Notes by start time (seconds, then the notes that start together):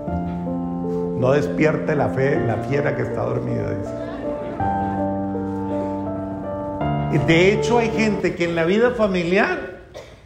0.07 F2 F5
0.46 C4 C5
0.84 A4
1.22 C4 C5
1.60 D5
1.97 C4 C5
2.35 A#2 F5
2.72 D4 D5
3.10 A#4
3.48 D4 D5
3.86 E5
4.23 D4 D5
4.60 G2 G5
4.97 D4 D5
5.34 A#4
5.70 D4 D5
6.06 E5
6.43 D4 D5
6.81 D2 F5
7.18 D4 D5
7.55 A4
7.93 D4 D5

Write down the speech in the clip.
No despierte la fe, la fiera que está dormida. De hecho, hay gente que en la vida familiar